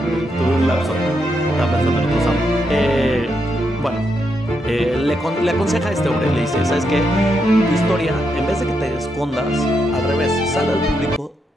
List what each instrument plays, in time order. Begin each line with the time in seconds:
Already playing: double bass section D2
0.00 cello section E3, viola section F4, violin section D5
0.29 double bass section F2, cello section F3, viola section C4 A4, violin section D4 F5
0.45 cello section G3
0.59 cello section A3, viola section F4 C5, violin section C5
0.89 double bass section F2, cello section F3, violin section C4 D#5, viola section D#4 A4
1.04 cello section D3
1.18 cello section D#3, viola section F4 C5, violin section C5
1.48 double bass section F2, cello section D3, viola section D#4 A4, violin section F4 D#5
1.64 cello section A#2
1.78 cello section C3, viola section F4 C5, violin section C5
1.94 cello section D3
2.07 double bass section A#1, cello section E3, viola section D4 A#4, violin section E4 F5
2.36 cello section F3, viola section F4 D5, violin section D5
2.66 double bass section G1, cello section G3, violin section D4 E5, viola section D4 A#4
2.83 cello section A3
2.96 cello section A#3, viola section E4 G4, violin section D5
3.13 cello section G3
3.26 double bass section A1, violin section A3 F5, cello section A3, viola section D4 A4
3.51 cello section A#3
3.57 cello section A3, viola section F4, violin section D5
3.70 cello section G3
3.80 cello section A3
3.86 double bass section A1, viola section E4, violin section E5
4.17 viola section C#4, violin section C#5
4.48 double bass section D2, cello section D3, viola section F4 A4, violin section D5
4.63 double bass section D2, viola section F4 A4
4.78 double bass section D2, cello section E3, viola section F4
4.93 double bass section D2, viola section F4 A4
5.07 double bass section F2, cello section F3, violin section D4, viola section F4 A4
5.37 double bass section F2, cello section A3, viola section F4 A4
5.52 double bass section F2, viola section F4 A4
5.66 double bass section F2, cello section F3, violin section C4 C5, viola section D#4 A4
5.82 double bass section F2, viola section D#4 A4
5.96 double bass section F2, cello section D#3, viola section D#4 F4
6.10 double bass section F2, viola section D#4 A4
6.24 double bass section F2, cello section D3, viola section D#4 A4, violin section F4
6.53 double bass section F2, cello section C3, viola section D#4 A4
6.68 double bass section F2, viola section D#4 A4
6.83 double bass section A#1, cello section F3, violin section D4 D5, viola section D4 A#4
7.13 cello section G3
7.43 double bass section A1, cello section A3, viola section E4 A4, violin section E4 C#5
7.60 cello section F3
7.91 cello section E3
8.06 double bass section D2, cello section D3, violin section F4 D5, viola section F4 A4
9.32 double bass section D2, cello section D3, french horn section A3 F4, viola section F4, violin section F4 D5
9.47 violin section F5
9.61 violin section E5
9.92 double bass section F1, cello section F2, viola section A4, violin section A4 F5
10.22 violin section A5
10.38 violin section G5
10.51 double bass section F1, cello section F2, viola section D4 A4, french horn section D#4, violin section F5
10.82 violin section D#5
11.10 double bass section A1, cello section A2, viola section C4 C5, violin section F4 D5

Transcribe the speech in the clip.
olvídalo. Tuve un lapso. Estaba pensando en otro Sam. Eh, bueno, eh, le, le aconseja a este hombre, le dice, ¿sabes qué? Tu historia, en vez de que te escondas, al revés, sale al público,